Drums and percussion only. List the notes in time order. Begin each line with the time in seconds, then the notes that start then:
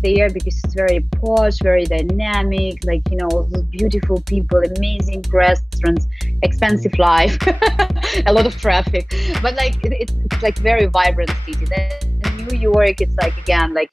0.05 closed hi-hat
0.16 kick
0.29 closed hi-hat
0.40 closed hi-hat
0.64 kick
0.78 closed hi-hat
0.88 closed hi-hat
1.13 kick
1.26 closed hi-hat
1.37 closed hi-hat
1.61 kick
1.85 closed hi-hat
1.99 closed hi-hat
2.09 kick
2.34 closed hi-hat
2.58 kick
2.71 closed hi-hat
2.82 closed hi-hat
3.06 kick
3.20 closed hi-hat
3.30 closed hi-hat
3.55 kick
3.79 closed hi-hat
3.92 closed hi-hat
4.03 kick
4.16 closed hi-hat
4.27 closed hi-hat
4.51 kick
4.65 closed hi-hat
4.76 closed hi-hat
5.00 kick
5.13 closed hi-hat
5.24 closed hi-hat
5.48 kick
5.72 closed hi-hat
5.86 closed hi-hat
5.97 kick
6.21 closed hi-hat
6.45 kick
6.58 closed hi-hat
6.69 closed hi-hat
6.93 kick
7.07 closed hi-hat
7.18 closed hi-hat
7.42 kick, clap
7.66 closed hi-hat
7.79 closed hi-hat
7.90 kick
8.03 closed hi-hat
8.14 closed hi-hat
8.39 kick, clap
8.52 closed hi-hat
8.63 closed hi-hat
8.87 kick
9.00 closed hi-hat
9.11 closed hi-hat
9.35 kick, clap
9.60 closed hi-hat
9.73 closed hi-hat
9.84 kick
10.08 closed hi-hat
10.32 kick, clap
10.45 closed hi-hat
10.56 closed hi-hat
10.80 kick
10.94 closed hi-hat
11.05 closed hi-hat
11.29 kick, clap
11.53 closed hi-hat
11.66 closed hi-hat
11.77 kick
11.90 closed hi-hat
12.01 closed hi-hat
12.26 kick, clap
12.39 closed hi-hat
12.50 closed hi-hat
12.74 kick
12.87 closed hi-hat
12.98 closed hi-hat
13.22 kick, clap
13.46 closed hi-hat
13.60 closed hi-hat